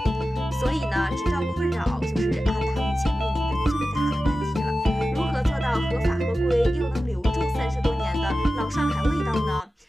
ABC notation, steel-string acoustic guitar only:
X:1
M:4/4
L:1/16
Q:1/4=100
K:C
V:1 name="Steel-string acoustic guitar"
A,2 C2 D2 E C2 C2 z B,2 A,2 | A,2 C2 D2 E D2 D2 z B,2 A,2 | A,2 C2 z2 E D2 D2 z C2 B,2 | A,2 C2 D2 E D2 D2 z B,2 A,2 |]